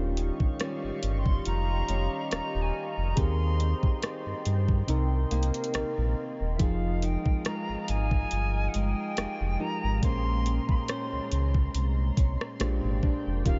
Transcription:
Already playing: sub bass D#1, synth keys D#3 C#4 F4 G4, nylon-string guitar D#3, analog synth pad G4 D#5 F5 C#6
0.17 nylon-string guitar C#4, closed hi-hat
0.40 sub bass G1, kick
0.60 nylon-string guitar G3 C#4 F4, cross-stick, closed hi-hat
0.84 sub bass G1
1.03 sub bass G1, closed hi-hat
1.12 flute C#6
1.18 flute C6
1.26 kick
1.45 sub bass F1, nylon-string guitar F4, flute A#5, closed hi-hat
1.88 sub bass F1, nylon-string guitar G3 C#4 F4, closed hi-hat
2.31 sub bass D#1, flute A#5, cross-stick, closed hi-hat
2.55 sub bass D#1
2.62 flute G#5
2.89 flute A#5
2.97 sub bass F1
3.16 sub bass D#2, nylon-string guitar D#3, synth keys C4 G4 G#4, analog synth pad C5 G5 C6, flute C6, kick, closed hi-hat
3.60 nylon-string guitar C4, closed hi-hat
3.83 sub bass G2, kick
4.02 nylon-string guitar C4 G4, cross-stick, closed hi-hat
4.26 sub bass G2
4.45 sub bass G2, closed hi-hat
4.68 kick
4.87 sub bass C2, synth keys C3 C4 D#4 A#4, nylon-string guitar C3, analog synth pad A#4, closed hi-hat
5.31 sub bass C2, nylon-string guitar A#3 D#4 G4, closed hi-hat
5.43 closed hi-hat
5.54 closed hi-hat
5.64 closed hi-hat
5.74 sub bass A#1, cross-stick, closed hi-hat
5.98 sub bass A#1
6.41 sub bass D#1
6.54 flute E5
6.58 sub bass F1, synth keys F3 D#4 F4 G#4, nylon-string guitar F3, analog synth pad G#3 D#5 F5 D#6, flute F5, kick, closed hi-hat
7.02 nylon-string guitar D#4, flute G5, closed hi-hat
7.26 sub bass G#1, kick
7.45 nylon-string guitar G#3 D#4, flute A#5, cross-stick, closed hi-hat
7.69 sub bass G#1
7.88 sub bass G#1, flute G#5, closed hi-hat
8.11 kick
8.31 sub bass G1, closed hi-hat
8.68 flute F#5
8.74 sub bass G1, nylon-string guitar G#3, flute G5, closed hi-hat
9.17 sub bass F1, nylon-string guitar G#3 D#4 G4, cross-stick, closed hi-hat
9.41 sub bass F1
9.59 synth keys F3 D#4 G4 A#4, nylon-string guitar D#4, flute A#5
9.84 sub bass G#1
10.01 sub bass A#1, synth keys A#2 G#3 C#4 C5, nylon-string guitar A#3, analog synth pad C#4 A#5 C6, flute C6, kick, closed hi-hat
10.46 nylon-string guitar G#4, closed hi-hat
10.69 sub bass C#2, flute C6, kick
10.88 nylon-string guitar C#4 G#4 C5, cross-stick, closed hi-hat
11.13 sub bass C#2
11.32 sub bass C#2, closed hi-hat
11.54 kick
11.74 sub bass C2, closed hi-hat
12.17 sub bass C2, nylon-string guitar C#4, kick, closed hi-hat
12.41 cross-stick
12.60 sub bass A#1, synth keys A#2 G#3 D4 G4 C5, nylon-string guitar A#2, analog synth pad D5 G5, cross-stick, closed hi-hat
12.84 sub bass G#1
13.03 nylon-string guitar D4, kick
13.27 sub bass F1
13.44 sub bass D#1, synth keys D#3 C#4 F4 G4, nylon-string guitar D#3, analog synth pad G4 D#5 F5 C#6, flute F5, kick, closed hi-hat

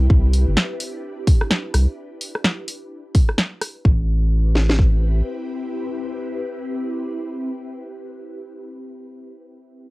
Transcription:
Already playing: ambient pad D4 E4 G4 B4
0.10 sub bass C2, kick
0.33 open hi-hat
0.47 sub bass G1
0.57 snare
0.80 open hi-hat
1.27 kick, open hi-hat
1.41 cross-stick
1.51 snare
1.74 sub bass C2, cross-stick, open hi-hat
2.21 open hi-hat
2.35 cross-stick
2.44 snare
2.68 open hi-hat
3.15 kick, open hi-hat
3.29 cross-stick
3.38 snare
3.61 cross-stick, open hi-hat
3.85 sub bass A1, ambient pad C4 E4 G4 B4, kick
4.55 snare
4.70 snare
4.79 kick

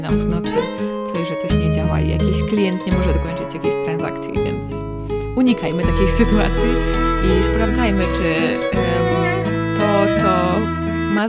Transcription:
0.09 upright bass G#1, nylon-string guitar G#3, twelve-string acoustic guitar G#4
0.44 nylon-string guitar D#4, twelve-string acoustic guitar C5
0.78 nylon-string guitar G#3
1.14 nylon-string guitar D#4, twelve-string acoustic guitar C#5
1.49 upright bass D#2, nylon-string guitar G#3, twelve-string acoustic guitar D#5
1.83 nylon-string guitar D#4
2.19 nylon-string guitar G#3, twelve-string acoustic guitar C5
2.27 twelve-string acoustic guitar C5
2.34 twelve-string acoustic guitar C5
2.41 twelve-string acoustic guitar C5
2.49 twelve-string acoustic guitar C5
2.57 nylon-string guitar D#4, twelve-string acoustic guitar C5
2.64 twelve-string acoustic guitar C5
2.72 twelve-string acoustic guitar C5
2.80 twelve-string acoustic guitar C5
2.91 upright bass C#2, nylon-string guitar C#3, twelve-string acoustic guitar C#5
3.28 nylon-string guitar E4
3.64 nylon-string guitar G#4
3.99 nylon-string guitar E4
4.36 upright bass G#1, nylon-string guitar G#4
4.71 nylon-string guitar E4
5.09 nylon-string guitar G#4
5.47 nylon-string guitar E4, twelve-string acoustic guitar B4
5.58 twelve-string acoustic guitar B4
5.64 twelve-string acoustic guitar B4
5.71 twelve-string acoustic guitar B4
5.82 upright bass E1, nylon-string guitar E3, cello E4, twelve-string acoustic guitar B4
5.88 twelve-string acoustic guitar B4
5.97 twelve-string acoustic guitar B4
6.06 twelve-string acoustic guitar B4
6.11 twelve-string acoustic guitar B4
6.18 nylon-string guitar B3, twelve-string acoustic guitar B4
6.24 twelve-string acoustic guitar B4
6.32 twelve-string acoustic guitar B4
6.41 twelve-string acoustic guitar B4
6.47 twelve-string acoustic guitar B4
6.53 nylon-string guitar G#4, twelve-string acoustic guitar B4
6.60 twelve-string acoustic guitar B4
6.68 twelve-string acoustic guitar B4
6.76 twelve-string acoustic guitar B4
6.93 nylon-string guitar B3, twelve-string acoustic guitar A4
7.29 upright bass B1, nylon-string guitar G#4, twelve-string acoustic guitar B4
7.67 nylon-string guitar B3
8.02 nylon-string guitar E3, twelve-string acoustic guitar C#5
8.10 twelve-string acoustic guitar C#5
8.17 twelve-string acoustic guitar C#5
8.27 twelve-string acoustic guitar C#5
8.34 twelve-string acoustic guitar C#5
8.38 nylon-string guitar B3, twelve-string acoustic guitar C#5
8.48 twelve-string acoustic guitar C#5
8.55 twelve-string acoustic guitar C#5
8.61 twelve-string acoustic guitar C#5
8.73 upright bass A1, nylon-string guitar A3, cello F#4, twelve-string acoustic guitar B4
9.11 nylon-string guitar E4
9.45 nylon-string guitar A3, cello E4
9.80 nylon-string guitar E4, twelve-string acoustic guitar D#5
10.16 upright bass E2, nylon-string guitar A3, twelve-string acoustic guitar E5
10.53 nylon-string guitar E4
10.86 nylon-string guitar A3, cello E4

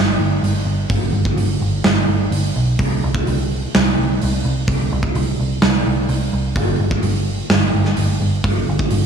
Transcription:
Already playing: picked electric bass G1
0.19 picked electric bass G1
0.43 picked electric bass G1, open hi-hat
0.65 picked electric bass G1
0.90 picked electric bass G1, kick, open hi-hat
1.13 picked electric bass G1
1.25 kick
1.36 picked electric bass G1, open hi-hat
1.61 picked electric bass G1
1.84 picked electric bass G1, snare, open hi-hat
2.08 picked electric bass G1
2.31 picked electric bass G1, open hi-hat
2.56 picked electric bass B1
2.79 picked electric bass C2, kick, open hi-hat
3.04 picked electric bass C2
3.15 kick
3.27 picked electric bass C2, open hi-hat
3.75 picked electric bass C2, snare, open hi-hat
3.98 picked electric bass C2
4.22 picked electric bass C2, open hi-hat
4.45 picked electric bass C2
4.68 picked electric bass C2, kick, open hi-hat
4.92 picked electric bass C2
5.03 kick
5.15 picked electric bass C2, open hi-hat
5.40 picked electric bass C2
5.62 picked electric bass C2, snare, open hi-hat
5.87 picked electric bass C2
6.09 picked electric bass C2, open hi-hat
6.33 picked electric bass C2
6.56 picked electric bass G1, kick, open hi-hat
6.80 picked electric bass G1
6.91 kick
7.03 picked electric bass G1, open hi-hat
7.50 picked electric bass G1, snare, open hi-hat
7.74 picked electric bass G1
7.85 snare
7.97 picked electric bass G1, open hi-hat
8.21 picked electric bass G1
8.44 picked electric bass G1, kick, open hi-hat
8.69 picked electric bass G1
8.79 kick
8.90 picked electric bass G1, open hi-hat

